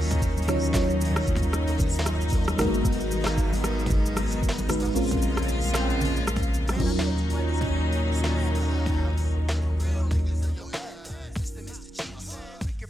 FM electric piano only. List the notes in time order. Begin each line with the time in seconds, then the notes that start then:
Already playing: F#3 C#4 D#4 F4 A#4
0.47 F#3 C#4 D#4 F4 C#5
0.73 F#3 C#4 D#4 F4 C#5
2.58 G#3 A#3 D#4 F#4 A#4
2.65 B3
4.68 G#3 B3 D#4 F#4 B4
4.94 G#3 C4 C#4 F4 A#4
6.76 F#3 C#4 D#4
6.82 F4 A#4